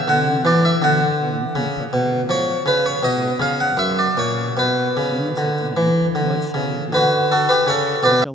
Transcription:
Already playing: E5
0.08 D3 F#5
0.45 E3 D5
0.65 E5
0.82 D3 F#5
1.55 C#3
1.93 B2
2.29 F3 C#5
2.66 C#3 B4
2.86 C#5
3.03 B2 D#5
3.40 C#3 F5
3.60 F#5
3.77 F#2 E5
3.99 D5
4.17 A#2 C#5
4.57 B2 B4
4.97 C#3
5.37 D3
5.77 E3
6.15 D3
6.54 C#3
6.92 D3 F#4 B4
7.32 F#4 A4
7.49 G4 B4
7.67 C#3 A4 C#5
8.03 B2 B4 D5

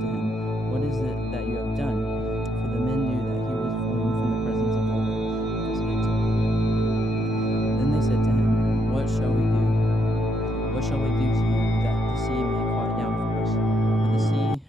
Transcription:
Already playing: A1 A2 C4 E4 A4 E5
3.82 G4
10.44 A3 G4
11.52 D4 A4
11.69 F4

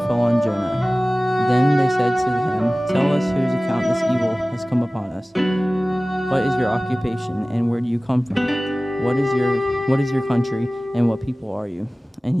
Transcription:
Already playing: G1 F#3 B3 D4
0.46 E4
0.74 B1
0.82 F#4
2.17 D2
2.54 A1
2.60 D4
2.89 G1 F#3
2.95 B3 E4
3.01 D4
4.08 G#1
5.35 D2 F#3 B3 D4
5.42 F#4
6.75 A1
8.30 G1
8.35 B3 G4
8.48 D4

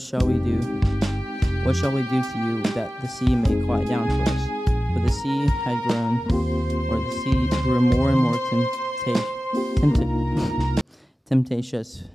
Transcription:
0.17 F1 G#3 C4 G5, kick, closed hi-hat
0.21 D#4 G4
0.62 closed hi-hat
0.82 G1, kick, snare
1.01 snare, closed hi-hat
1.42 F1, kick, snare, closed hi-hat
1.65 F2
1.83 closed hi-hat
2.23 closed hi-hat
2.64 snare, closed hi-hat
3.05 open hi-hat
3.27 kick
3.42 F1 G#3 C4 G#4 G#5, kick, closed hi-hat
3.47 D#4 G#4
3.86 closed hi-hat
4.08 C2, snare
4.26 snare, closed hi-hat
4.67 A#1, kick, closed hi-hat
4.89 F2
5.08 A#4 A#5, kick, closed hi-hat
5.48 kick, closed hi-hat
5.89 snare, closed hi-hat
6.26 D#2 A#3 C4 C5 C6, kick, open hi-hat
6.31 F4 G4
6.70 closed hi-hat
7.11 closed hi-hat
7.32 D2, kick
7.51 snare, closed hi-hat
7.92 D#2, kick, closed hi-hat
8.14 D#3
8.33 closed hi-hat
8.73 closed hi-hat
9.15 snare, closed hi-hat
9.53 A#3 C4 F4, open hi-hat
9.57 G4
9.77 kick
9.91 C2 A#3 D4, kick, closed hi-hat
9.96 D#4 F4 A#4 A#5
10.37 closed hi-hat
10.58 C2, snare
10.77 snare, closed hi-hat

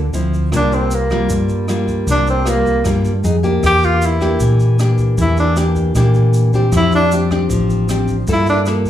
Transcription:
Already playing: D2 D3 D4
0.13 D2 F3 C4 E4, closed hi-hat, shaker
0.33 kick, closed hi-hat, shaker
0.52 C2 C3 G3 A#3 F4, kick, cross-stick, closed hi-hat, shaker
0.56 D4
0.72 C4, closed hi-hat, shaker
0.91 A#3, closed hi-hat, shaker
1.10 G3 A#3 F4, kick, cross-stick, closed hi-hat, shaker
1.29 G2, kick, closed hi-hat, shaker
1.49 closed hi-hat, shaker
1.68 G3 A#3 F4, cross-stick, closed hi-hat, shaker
1.87 kick, closed hi-hat, shaker
2.07 C2 C3, kick, closed hi-hat, shaker
2.11 D4
2.27 C4, closed hi-hat, shaker
2.46 G3 A#3 F4, cross-stick, closed hi-hat, shaker
2.65 kick, closed hi-hat, shaker
2.84 G2 G3 A#3 F4, kick, cross-stick, closed hi-hat, shaker
3.05 closed hi-hat, shaker
3.24 F2 B3 D#4 G#4, closed hi-hat, shaker
3.43 A#3 D4 G4, kick, closed hi-hat, shaker
3.63 E2 E3 G4, kick, cross-stick, closed hi-hat, shaker
3.83 F4, closed hi-hat, shaker
4.02 closed hi-hat, shaker
4.06 E4
4.21 A#3 D4 G4, kick, cross-stick, closed hi-hat, shaker
4.40 A#2 E3, kick, closed hi-hat, shaker
4.60 closed hi-hat, shaker
4.79 A#3 D4 G4, cross-stick, closed hi-hat, shaker
4.98 kick, closed hi-hat, shaker
5.18 E2 E3 E4, kick, closed hi-hat, shaker
5.37 D4, closed hi-hat, shaker
5.56 A#3 D4 G4, cross-stick, closed hi-hat, shaker
5.76 kick, closed hi-hat, shaker
5.95 A#2 E3 A#3 D4 G4, kick, cross-stick, closed hi-hat, shaker
6.14 closed hi-hat, shaker
6.33 closed hi-hat, shaker
6.53 C4 D4 G4, kick, closed hi-hat, shaker
6.72 F2 F3, kick, cross-stick, closed hi-hat, shaker
6.77 E4
6.92 D4, closed hi-hat, shaker
7.11 C4 D4 G4, closed hi-hat, shaker
7.30 C4 D4 G4, kick, cross-stick, closed hi-hat, shaker
7.49 A1 F3, kick, closed hi-hat, shaker
7.70 closed hi-hat, shaker
7.89 C4 D4 G4, cross-stick, closed hi-hat, shaker
8.08 kick, closed hi-hat, shaker
8.27 G2 G3 A#3 F4 A4, kick, closed hi-hat, shaker
8.32 E4
8.47 D4, closed hi-hat, shaker
8.66 A#3 F4 A4, cross-stick, closed hi-hat, shaker
8.85 kick, closed hi-hat, shaker

